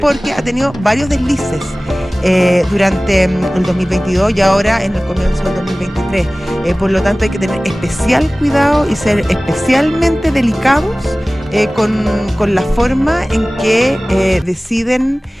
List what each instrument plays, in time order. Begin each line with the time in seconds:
0.10 snare
0.24 snare
0.38 high tom
0.60 mid tom
0.74 mid tom
0.89 floor tom
0.99 floor tom
1.10 fingered electric bass F1, tonewheel organ A3 E4 F4 C5, kick, closed hi-hat
1.25 cross-stick
1.38 grand piano C4 F4 A4 E5, closed hi-hat
1.61 fingered electric bass D2, cross-stick, closed hi-hat
1.88 grand piano C4 F4 A4 D5, kick, closed hi-hat
2.11 fingered electric bass C2, kick, closed hi-hat
2.39 grand piano C4 F4 A4 E5, closed hi-hat
2.63 fingered electric bass C2, kick, cross-stick, closed hi-hat
2.91 fingered electric bass C#2, grand piano C4 F4 A4 E5, kick, closed hi-hat
3.14 fingered electric bass D2, grand piano D3, tonewheel organ A3 D4 F4 C5, kick, closed hi-hat
3.20 tonewheel organ F#4
3.28 cross-stick
3.42 grand piano C4 F#4 A4 D5, closed hi-hat
3.64 fingered electric bass C2, cross-stick, closed hi-hat
3.93 grand piano C4 F#4 A4 D5, kick, closed hi-hat
4.15 fingered electric bass A1, kick, closed hi-hat
4.43 grand piano C4 F#4 A4 D5, closed hi-hat
4.66 fingered electric bass C2, grand piano F#4 D5, tonewheel organ A4 C5, kick, cross-stick, closed hi-hat
4.94 fingered electric bass C#2, grand piano E4 C5, tonewheel organ D5, kick, closed hi-hat
5.16 fingered electric bass D2, grand piano D3, tonewheel organ G3 D4 F4 A#4, kick, closed hi-hat
5.31 cross-stick
5.45 grand piano A#3 F4 G4 D5, closed hi-hat
5.67 fingered electric bass C2, cross-stick, closed hi-hat
5.96 grand piano A#3 F4 G4 A#4, kick, closed hi-hat
6.17 fingered electric bass D2, kick, cross-stick, closed hi-hat
6.46 grand piano A#3 F4 G4 A#4, closed hi-hat
6.69 fingered electric bass A#1, kick, cross-stick, closed hi-hat
6.97 fingered electric bass B1, grand piano A#3 F4 G4 A4, kick, closed hi-hat
7.20 fingered electric bass C2, grand piano C3, tonewheel organ G3 C4 E4 A4, kick, closed hi-hat
7.26 tonewheel organ A#4
7.48 grand piano A#3 E4 G4 C5, closed hi-hat
7.70 fingered electric bass A1, cross-stick, closed hi-hat
7.99 fingered electric bass A#1, grand piano A#3 E4 G4 A#4, kick, closed hi-hat
8.21 fingered electric bass G1, kick, cross-stick, closed hi-hat
8.49 grand piano A#3 E4 G4 A#4, closed hi-hat
8.72 fingered electric bass D#1, grand piano A#4 G5, kick, snare
8.89 mid tom
9.00 fingered electric bass E1, grand piano E4 C5, tonewheel organ C5
9.06 floor tom
9.23 fingered electric bass F1, tonewheel organ G3 A3 C4 E4 A4, kick, closed hi-hat
9.51 grand piano A3 E4 F4 C5, closed hi-hat
9.73 fingered electric bass D2, cross-stick, closed hi-hat
10.02 grand piano A3 E4 F4 A4, kick, closed hi-hat
10.24 fingered electric bass C2, tonewheel organ C4 E4 G4, kick, closed hi-hat
10.46 tonewheel organ E4
10.52 grand piano A3 E4 F4 G4, tonewheel organ A3 C4 F4, closed hi-hat
10.76 fingered electric bass C2, kick, cross-stick, closed hi-hat
11.04 fingered electric bass C#2, grand piano A3 E4 F4 C5, tonewheel organ F4, kick, closed hi-hat
11.21 tonewheel organ F4
11.27 fingered electric bass D2, grand piano D3, tonewheel organ A3 C4 F#4, kick, closed hi-hat
11.41 cross-stick
11.55 tonewheel organ F#3 C4 E4, grand piano A3 D4 F#4 C5, closed hi-hat
11.77 fingered electric bass C2, cross-stick, closed hi-hat
12.05 grand piano A3 D4 F#4 C5, kick, closed hi-hat
12.28 fingered electric bass A1, kick, closed hi-hat
12.56 grand piano A3 D4 F#4 A4, closed hi-hat
12.79 fingered electric bass C2, tonewheel organ F#3 C4 E4, kick, cross-stick, closed hi-hat
13.07 fingered electric bass C#2, grand piano A3 D4 F#4 C5, tonewheel organ C5, kick, closed hi-hat
13.30 fingered electric bass D2, grand piano D3, tonewheel organ A3 A#3 F4 A4, kick, closed hi-hat
13.57 grand piano A#3 F4 G4 D5, closed hi-hat
13.81 fingered electric bass C2, cross-stick, closed hi-hat
14.08 grand piano A#3 F4 G4 A#4, kick, closed hi-hat
14.31 fingered electric bass D2, tonewheel organ A#3 G4, kick, closed hi-hat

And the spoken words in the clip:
porque ha tenido varios deslices eh, durante mm, el 2022 y ahora en el comienzo del 2023. Eh, por lo tanto, hay que tener especial cuidado y ser especialmente delicados con, con la forma en que deciden